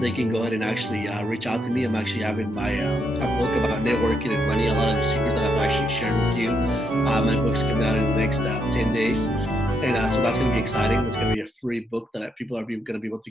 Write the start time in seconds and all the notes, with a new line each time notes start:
Already playing: F#2
0.16 A2
0.60 B2
0.82 G2
1.03 A2
1.47 B2
1.69 G2
2.55 B1 B2
2.77 C#2 C#3 F#4
2.99 D2 D3
3.21 B1 B2 G4
3.43 C#2 C#3 A4
3.86 D2 D3 B4
4.29 C#2 C#3 C#5
4.52 A4
4.74 G4
4.95 F#4
5.16 E4
5.37 A4
5.59 G4
6.03 A#1 A#2 F#4
6.46 B1 B2 E4
6.68 D4
6.90 C#2 C#3 C#4
7.10 E4
7.54 F#4
7.75 D4
7.96 E4
8.39 F#4
8.61 B1 B2 D4
9.04 A1 A2
9.26 G1 G2
9.46 G1 G2 E4
9.68 F#4 B4
9.89 A1 A2 G4
10.10 E4 C5
10.30 B1 B2 F#4 D5
10.72 G1 G2 G4 E5
11.15 A1 A2 F#4 F#5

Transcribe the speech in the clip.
They can go ahead and actually uh, reach out to me. I'm actually having my uh, a book about networking and money. A lot of the secrets that I've actually shared with you. Uh, my book's coming out in the next uh, 10 days and uh, so that's going to be exciting. It's going to be a free book that people are going to be able to